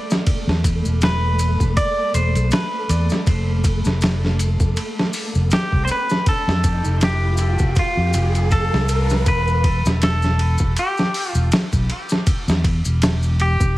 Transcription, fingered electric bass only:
0.47 E2
0.86 E1
1.60 E1
2.14 E1
2.35 B1
2.89 E2
3.27 F1
3.86 F1
4.60 F1
5.35 F1
5.73 C2
6.47 F2
6.85 F1
7.60 F1
7.97 F2
8.14 F1
8.73 C2
9.27 E1
9.85 E1
10.60 E1
11.35 E1
11.73 B1
12.48 E2
12.86 E1
13.61 E1

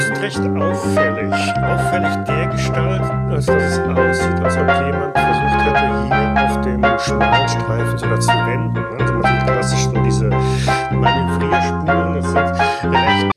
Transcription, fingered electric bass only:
0.00 C#3
0.36 G2
0.84 G2
1.20 G2
1.55 C2
1.92 G2
2.28 C2
2.52 C2
2.75 C2
3.12 C2
3.47 F2
3.85 F2
4.21 F2
5.16 D2
5.40 C#2
5.75 C#2
6.12 C#2
7.07 C#2
7.31 A#1
7.67 A#1
8.03 A#1
8.99 B1
9.23 C2
9.60 C2
9.95 C2
10.91 C2
11.14 F2
11.51 F2
11.86 F2
12.83 F2
13.06 G2

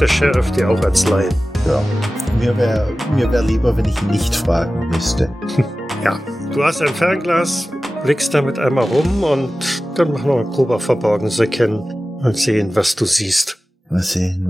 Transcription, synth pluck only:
0.22 F4 F5
0.46 D#4 D#5
0.70 F4 F5
0.95 A#3 A#4
1.55 G#3 G#4
1.91 A#3 A#4
2.15 C4 C5
2.40 A#3 A#4
2.64 C4 C5
2.88 C4 C5
3.24 D#4 D#5
3.49 C#4 C#5
3.85 D#4 D#5
4.09 F4 F5
4.33 D#4 D#5
4.57 F4 F5
4.82 A#3 A#4
5.42 G#3 G#4
5.78 A#3 A#4
6.03 C#4 C#5
6.27 A#3 A#4
6.51 C#4 C#5
6.75 C#4 C#5
7.12 D#4 D#5
7.36 C#4 C#5
7.72 C#4 C#5
7.96 D#4 D#5
8.20 C#4 C#5
8.45 A#3 A#4
8.69 G#3 G#4
9.05 A#3

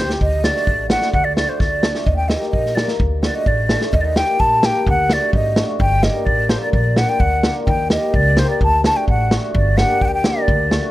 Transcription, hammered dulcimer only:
0.43 A3 D4 F#4
0.91 A3 D4 F#4
1.36 A3 D4 F#4
1.83 A3 D4 A4
2.29 A#3 D#4 G4
2.75 A#3 D#4 A#4
3.22 A3 D4 F#4
3.70 A3 D4 A4
4.17 A#3 D#4 G4
4.64 A#3 D#4 G4
5.10 A3 D4 F#4
5.56 A3 D4 F#4
6.04 A#3 D4 G4
6.50 A#3 D4 A4
6.96 A#3 D4 F4
7.44 A#3 D4 F4
7.90 A#3 D#4 G4
8.36 A#3 D#4 G4
8.83 A3 D4 F#4
9.31 A3 D4 F#4
9.78 A#3 D4 G4
10.25 A#3 D4 G4
10.71 A3 D4 F#4

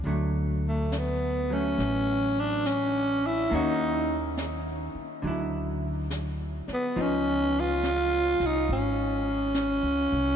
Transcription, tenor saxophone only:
0.68 A3
0.98 B3
1.53 C#4
2.40 D4
2.66 C#4
3.26 E4
3.54 D#4
6.73 B3
7.02 C#4
7.60 F4
8.46 D#4
8.73 C#4

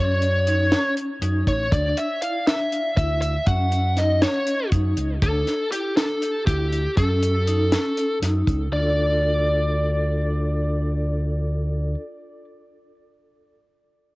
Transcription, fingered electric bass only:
Already playing: F#2
1.22 F#2
1.47 A1
1.72 D2
2.97 D2
3.47 F#2
4.72 F#2
4.97 C#2
5.22 D2
6.47 D2
6.97 F#2
8.22 F#2
8.47 C#2
8.72 D2

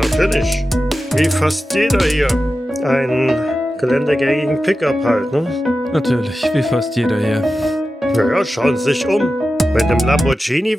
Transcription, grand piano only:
0.12 D#4 D#5
0.33 E4 E5
0.72 B3 B4
0.92 C#4 C#5
1.12 D#4 D#5
1.31 D#4 D#5
1.70 C#4 C#5
1.90 B3 B4
2.30 B3 B4
2.69 C#4 C#5
2.88 B3 B4
3.09 D#4 D#5
3.28 D#4 D#5
3.48 E4 E5
3.88 B3 B4
4.07 C#4 C#5
4.27 D#4 D#5
4.47 D#4 D#5
4.86 C#4 C#5
5.06 B3 B4
5.46 C#4 C#5
5.65 B3 B4
5.85 C#4 C#5
6.04 B3 B4
6.43 D#4 D#5
6.64 E4 E5
7.03 B3 B4
7.23 C#4 C#5
7.43 D#4 D#5
7.62 D#4 D#5
8.02 C#4 C#5
8.22 B3 B4
8.62 B3 B4
9.01 C#4 C#5
9.20 B3 B4
9.40 D#4 D#5
9.60 D#4 D#5
9.79 E4 E5
10.20 B3 B4

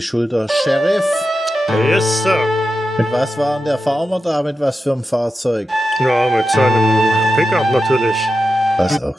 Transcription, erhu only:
0.49 D5
0.59 C5
0.66 D5
1.12 E5
1.55 D5
1.70 A4
5.70 A5
6.01 A5
6.09 G5
6.52 A5
7.58 G5
7.82 A5
8.28 G5
8.93 D5

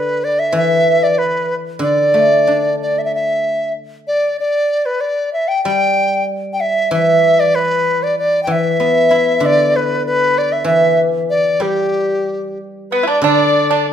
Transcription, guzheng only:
Already playing: D3
0.53 E3
1.79 D3
2.14 A3
2.47 D4
5.65 G3
6.91 E3
8.47 E3
8.80 B3
9.11 E4
9.40 D3
10.64 E3
11.60 G3
13.22 D3

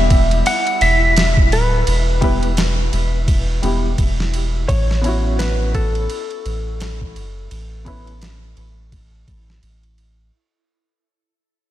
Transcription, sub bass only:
Already playing: E1
0.81 E1
1.51 D1
1.87 E1
2.93 E1
3.63 E1
3.98 E1
4.69 A1
6.46 A1
7.16 F#1
7.51 A1
8.57 A1
9.28 A1
9.63 A1

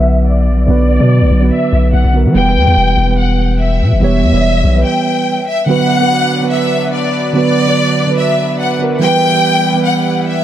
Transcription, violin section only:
Already playing: E5
0.27 D5
0.68 D5
1.52 E5
1.93 F#5
2.35 G5
3.18 F#5
3.60 E5
4.01 E5
4.85 G5
5.47 E5
5.68 F#5
6.52 E5
6.93 D5
7.35 D5
8.18 E5
8.60 F#5
9.02 G5
9.85 F#5
10.27 E5

